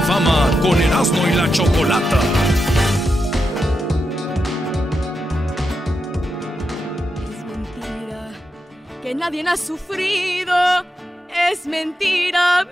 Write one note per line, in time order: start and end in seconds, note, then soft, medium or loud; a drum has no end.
0.00 0.32 D3 loud
0.00 0.25 F3 loud
0.00 0.26 G#3 loud
0.00 0.26 A#3 loud
0.00 1.06 D4 loud
0.00 0.26 F4 loud
0.00 1.64 A#4 medium
0.00 1.63 G#5 medium
0.00 1.64 D6 medium
0.25 0.46 A#1 loud
0.25 0.46 F3 loud
0.25 0.46 G#3 loud
0.25 0.46 A#3 loud
0.25 0.46 F4 medium
0.25 kick loud
0.25 snare loud
0.32 0.49 D3 loud
0.72 0.89 A#1 loud
0.72 0.89 F3 loud
0.72 0.90 G#3 loud
0.72 0.90 A#3 loud
0.72 0.90 F4 loud
0.72 kick loud
0.72 snare loud
0.72 crash medium
0.78 0.93 D3 loud
1.66 1.78 F1 loud
1.66 2.11 D#3 loud
1.66 2.11 G#3 medium
1.66 2.11 C4 medium
1.66 2.11 F4 loud
1.66 3.88 G#4 medium
1.66 3.88 F5 medium
1.66 3.88 D#6 medium
1.66 kick loud
1.66 closed hi-hat medium
1.66 tambourine medium
1.94 closed hi-hat medium
1.94 tambourine medium
2.12 2.19 A#1 medium
2.12 kick loud
2.12 closed hi-hat medium
2.22 3.05 D#3 medium
2.22 3.05 G#3 medium
2.22 3.05 C4 medium
2.22 3.05 F4 medium
2.22 snare loud
2.22 clap medium
2.22 closed hi-hat medium
2.22 tambourine loud
2.50 2.57 G#1 soft
2.50 kick loud
2.50 closed hi-hat medium
2.50 tambourine medium
2.68 2.75 G#1 loud
2.68 kick loud
2.68 snare medium
2.68 closed hi-hat medium
2.78 closed hi-hat medium
2.78 tambourine medium
3.06 3.26 G#1 medium
3.06 kick medium
3.06 closed hi-hat medium
3.24 3.34 D#5 medium
3.24 closed hi-hat medium
3.34 3.46 F1 loud
3.34 3.51 C5 medium
3.34 snare loud
3.34 clap medium
3.34 closed hi-hat medium
3.34 tambourine loud
3.53 3.62 A#4 medium
3.62 3.74 D2 medium
3.62 3.79 G#4 medium
3.62 kick medium
3.62 open hi-hat medium
3.62 tambourine medium
3.79 4.07 F4 medium
3.79 closed hi-hat soft
3.90 4.02 D#2 loud
3.90 4.35 D#3 loud
3.90 4.35 A#3 medium
3.90 4.35 C#4 medium
3.90 4.36 F#4 loud
3.90 6.12 C#5 medium
3.90 6.12 F#5 medium
3.90 8.35 D#6 medium
3.90 kick loud
3.90 closed hi-hat medium
3.90 tambourine medium
4.18 closed hi-hat medium
4.18 tambourine medium
4.36 4.43 F#2 medium
4.36 kick loud
4.36 closed hi-hat medium
4.46 5.29 D#3 medium
4.46 5.29 A#3 medium
4.46 5.29 C#4 medium
4.46 5.30 F#4 loud
4.46 snare loud
4.46 clap loud
4.46 closed hi-hat medium
4.46 tambourine loud
4.74 4.81 D#2 soft
4.74 kick loud
4.74 closed hi-hat medium
4.74 tambourine medium
4.92 4.99 D#2 medium
4.92 kick loud
4.92 snare medium
4.92 closed hi-hat medium
5.02 closed hi-hat medium
5.02 tambourine medium
5.30 5.50 D#2 loud
5.30 closed hi-hat medium
5.48 closed hi-hat medium
5.58 5.71 C#2 loud
5.58 snare loud
5.58 clap loud
5.58 closed hi-hat medium
5.58 tambourine loud
5.86 5.99 E2 medium
5.86 6.09 D#3 medium
5.86 6.09 A#3 medium
5.86 6.09 C#4 medium
5.86 6.09 F#4 medium
5.86 kick medium
5.86 open hi-hat medium
5.86 tambourine medium
6.04 closed hi-hat soft
6.14 6.27 F1 loud
6.14 6.59 D#3 loud
6.14 6.59 G#3 medium
6.14 6.60 C4 medium
6.14 6.60 F4 loud
6.14 8.36 G#4 medium
6.14 8.36 F5 medium
6.14 kick loud
6.14 closed hi-hat medium
6.42 closed hi-hat medium
6.60 6.67 A#1 medium
6.60 kick medium
6.60 closed hi-hat medium
6.70 7.53 D#3 medium
6.70 7.53 G#3 medium
6.70 7.54 C4 medium
6.70 7.54 F4 loud
6.70 snare loud
6.70 clap loud
6.70 closed hi-hat medium
6.98 7.06 G#1 medium
6.98 kick loud
6.98 closed hi-hat medium
7.16 7.24 G#1 loud
7.16 kick medium
7.16 snare medium
7.16 closed hi-hat medium
7.26 closed hi-hat medium
7.54 7.74 G#1 medium
7.54 kick loud
7.54 closed hi-hat medium
7.73 closed hi-hat soft
7.82 7.95 F1 medium
7.82 snare loud
7.82 clap loud
7.82 closed hi-hat medium
8.11 8.23 D2 medium
8.11 8.33 D#3 medium
8.11 8.33 G#3 medium
8.11 8.34 C4 medium
8.11 8.34 F4 medium
8.11 kick medium
8.11 open hi-hat medium
8.28 closed hi-hat medium
8.38 8.51 D#2 loud
8.38 8.83 D#3 medium
8.38 8.84 A#3 medium
8.38 8.84 C#4 medium
8.38 10.61 F#4 medium
8.38 8.84 F#4 loud
8.38 10.61 D#5 medium
8.38 10.61 C#6 medium
8.38 kick loud
8.38 closed hi-hat medium
8.56 snare medium
8.67 closed hi-hat medium
8.85 8.92 F#2 medium
8.85 kick loud
8.85 closed hi-hat medium
8.95 9.78 D#3 medium
8.95 9.78 A#3 medium
8.95 9.78 C#4 medium
8.95 9.78 F#4 loud
8.95 snare loud
8.95 clap medium
8.95 closed hi-hat medium
9.23 9.30 D#2 soft
9.23 kick medium
9.23 open hi-hat medium
9.40 9.48 D#2 loud
9.40 kick medium
9.40 snare medium
9.40 closed hi-hat medium
9.51 closed hi-hat medium
9.79 9.99 D#2 medium
9.79 closed hi-hat medium
9.97 kick loud
9.97 closed hi-hat soft
10.07 10.20 C#2 loud
10.07 snare loud
10.07 clap loud
10.07 closed hi-hat medium
10.35 10.48 D2 medium
10.35 10.58 D#3 medium
10.35 10.58 A#3 medium
10.35 10.58 C#4 medium
10.35 10.58 F#4 medium
10.35 kick medium
10.35 open hi-hat medium
10.53 closed hi-hat soft